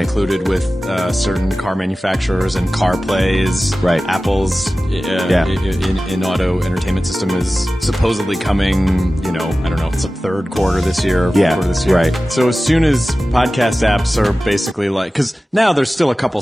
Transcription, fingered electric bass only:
X:1
M:4/4
L:1/16
Q:"Swing 16ths" 1/4=114
K:Bb
V:1 name="Fingered electric bass" clef=bass
z16 | B,,,3 A,,,3 z2 B,,,3 G,,,2 z3 | F,,,3 G,,,3 z2 F,,,3 F,,,2 z3 | G,,,3 F,,,3 z2 B,,,3 G,,,2 z3 |
C,,3 E,,3 z2 C,,3 C,, z4 | E,,3 B,,,3 z2 C,,3 B,,,2 z3 | B,,,3 C,,3 z2 B,,,3 B,,,2 z3 |]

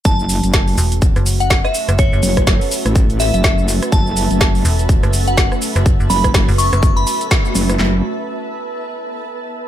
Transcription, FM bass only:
X:1
M:4/4
L:1/16
Q:"Swing 16ths" 1/4=124
K:F#m
V:1 name="FM bass" clef=bass
z6 E,,,3 F,,,4 z2 F,,,- | F,,, F,,, z12 z2 | z6 E,,,3 F,,,4 z2 F,,,- | F,,, F,,, z3 F,,,2 F,,,3 z6 |
z16 |]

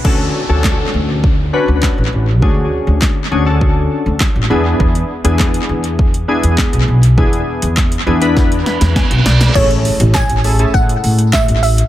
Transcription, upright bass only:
X:1
M:4/4
L:1/16
Q:1/4=101
K:Dlyd
V:1 name="Upright bass" clef=bass
D,,2 z D,,3 D,,4- D,, D,,2 A,,, A,,,2 | D,,2 z D,,3 D,,4- D,, D,,2 A,,, E,,2 | E,,2 z E,,3 E,,4- E,, E,,2 B,,, B,,,2 | E,,2 z E,,3 E,,4- E,, E,,2 B,,, B,,,2 |
A,,,3 A,,,2 A,,,3 A,,2 A,,3 A,,,3 |]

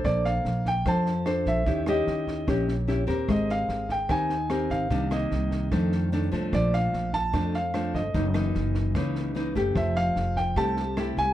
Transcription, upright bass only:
X:1
M:4/4
L:1/8
Q:1/4=148
K:Bb
V:1 name="Upright bass" clef=bass
B,,,2 B,,,2 F,,3 B,,, | E,,2 E,,2 B,,,3 E,, | _A,,,2 A,,,2 E,,3 A,,, | C,,2 C,,2 F,,3 C,, |
B,,,2 B,,,2 F,,3 G,,, | ^F,,,2 F,,,2 ^C,,3 F,,, | F,,,2 F,,,2 C,,3 C,, |]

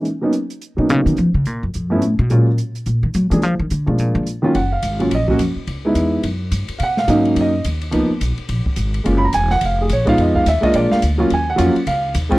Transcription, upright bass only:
X:1
M:4/4
L:1/8
Q:"Swing" 1/4=213
K:Ebm
V:1 name="Upright bass" clef=bass
z4 z =B,, D, ^D, | F, D, B,, G,, F,, =G,, =A,, C, | B,,2 z2 B,, E, G, _F, | F, E, =D, C, B,, D, z2 |
G,,,2 A,,,2 B,,,2 F,, z | D,,2 _F,,2 G,,2 =G,, z | =B,,2 A,,2 ^F,,2 ^D,,2 | D,, z C,, z B,,, z A,,,2 |
G,,,2 _F,,,2 =F,,,2 B,,,2 | F,,2 E,, z B,,, z =D,,2 | E,,2 F,, z D,,2 E,,2 |]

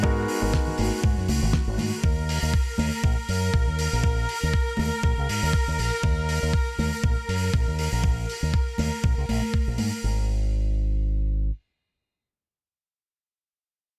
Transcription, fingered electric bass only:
X:1
M:4/4
L:1/16
Q:"Swing 16ths" 1/4=120
K:D#phr
V:1 name="Fingered electric bass" clef=bass
G,,2 z G,,, z2 G,,, z G,, F,, C,, G,,, z G,,, G,, z | D,,3 D,, z2 D,, z A,,, z F,,2 A,,, D,,2 A,,,- | A,,,2 z D,, z2 D,, z A,,, C,, G,, D,, z D,, A,,, z | D,,3 D,, z2 D,, z A,,, z F,,2 A,,, D,,2 A,,,- |
A,,,2 z D,, z2 D,, z A,,, C,, A,,, z2 A,,, G,, z | G,,,12 z4 | z16 |]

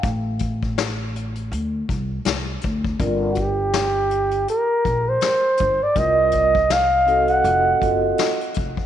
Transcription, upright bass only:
X:1
M:4/4
L:1/16
Q:"Swing 16ths" 1/4=81
K:Cmix
V:1 name="Upright bass" clef=bass
A,,,8 D,,2 C,,2 C,,2 D,,2 | G,,,8 z2 B,,,2 z2 G,,, z | C,,8 F,,,2 _G,,,2 z2 F,,, z |]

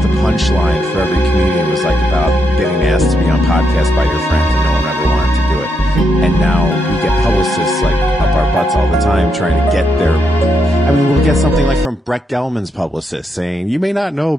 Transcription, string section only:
X:1
M:4/4
L:1/8
Q:1/4=81
K:Abmix
V:1 name="String section"
[Gca]8 | [Edb]8 | [Gca]8 | [K:Dbmix] [D,B,F]6 [CEb]2 |]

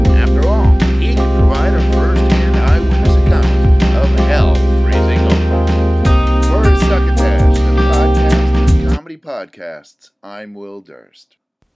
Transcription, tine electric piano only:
X:1
M:4/4
L:1/16
Q:"Swing 16ths" 1/4=80
K:Fdor
V:1 name="Tine electric piano"
[A,CFG]6 [A,CFG]4 [A,CFG]6 | [A,CFG]6 [A,CFG] z3 [A,CFB] z2 [A,CFA]3 | [B,CEG]6 [B,CEG]4 [B,CEG]6 |]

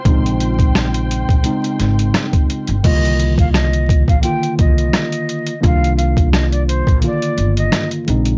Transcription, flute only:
X:1
M:4/4
L:1/16
Q:"Swing 16ths" 1/4=86
K:Cm
V:1 name="Flute"
z16 | e3 f e3 f g2 e6 | f2 f2 e d c2 d3 e2 z3 |]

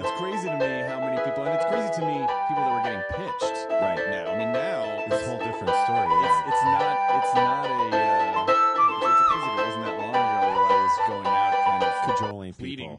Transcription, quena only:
X:1
M:2/4
L:1/16
Q:1/4=107
K:Gmix
V:1 name="Quena"
c'2 a e d2 e2- | e2 e4 ^g2 | g4 d2 z2 | z2 e2 d2 e2- |
e6 z2 | g3 b3 a2 | g6 z2 | a3 c' e'2 d' c' |
e'2 c'4 z2 | g3 b3 a2 | g6 z2 |]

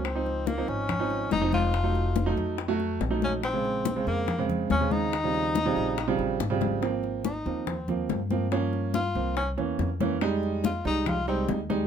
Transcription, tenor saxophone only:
X:1
M:4/4
L:1/8
Q:1/4=142
K:Ab
V:1 name="Tenor saxophone"
C2 B, D3 E F- | F3 z4 D | C3 B,2 z D E- | E6 z2 |
z2 E2 C z3 | z2 F2 D z3 | z2 F E F C z2 |]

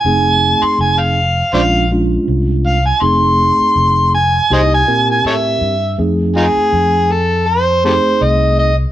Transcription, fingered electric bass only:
X:1
M:4/4
L:1/16
Q:"Swing 16ths" 1/4=81
K:Cdor
V:1 name="Fingered electric bass" clef=bass
F,,,3 z F,,,4 B,,,4 C,,4 | F,,,3 z F,,,4 C,,2 B,,2 A,,2 G,,2 | F,,3 z F,,8 C,,4 |]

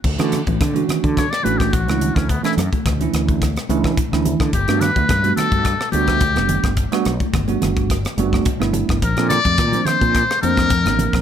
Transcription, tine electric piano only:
X:1
M:4/4
L:1/16
Q:1/4=107
K:D
V:1 name="Tine electric piano"
z [E,A,CDF] z [DF] z [E,A,CDF]3 z2 [E,A,CDF]2 z [E,A,CDE]3 | z [E,A,CDA] z [DA] z [E,A,CDE]3 z2 [E,A,CDE]2 z [E,A,CDE]3 | z [G,A,B,DF] z F z [G,A,B,DF]3 z2 [G,A,B,DF]2 z [G,A,B,DG]3 | z [G,A,B,DF] z [DE] z [G,A,B,DF]3 z2 [G,A,B,DF]2 z [G,A,B,DE]3 |
z [=F,_B,=CDA] z [D_B] z [F,B,CD=c]3 z2 [F,B,CDc]2 z [F,B,CDB]3 |]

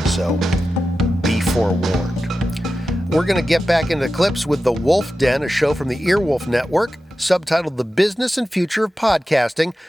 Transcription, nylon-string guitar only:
X:1
M:4/4
L:1/8
Q:1/4=128
K:Bb
V:1 name="Nylon-string guitar"
C D z C B, D C B, | C D B, C B, D B, A, | C D B, z B, D B, A, | B, C B, C B, D C B, |
C D B, C B, D C B, |]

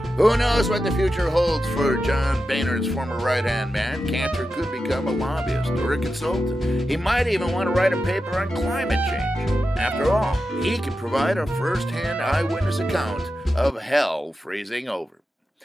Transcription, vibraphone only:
X:1
M:4/4
L:1/8
Q:"Swing" 1/4=210
K:Gmix
V:1 name="Vibraphone"
z3 [F,B,DEA]3 z2 | z3 [G,_B,DEA]3 z2 | z [G,_B,DEA]3 z4 | z3 [G,CD_E_B] z4 |
z [A,DEFB]2 [A,DEFA] z3 [A,CE^FB]- | [A,CE^FB]2 z [A,CEFB]3 [A,CEFB] z | z3 [A,CE^FB]3 [A,CEFc] z | z3 [A,DEFB]3 z2 |
z [A,CEGB] z3 [A,CE^Fd] z2 | z [B,DEFA] z3 [B,DEFA] z2 | z8 | [B,DEFA]3 z4 [B,DEFB] |]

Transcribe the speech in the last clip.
Who knows what the future holds for John Boehner's former right hand man? Cantor could become a lobbyist or a consultant. He might even want to write a paper on climate change. After all, he could provide a first hand eyewitness account of hell freezing over.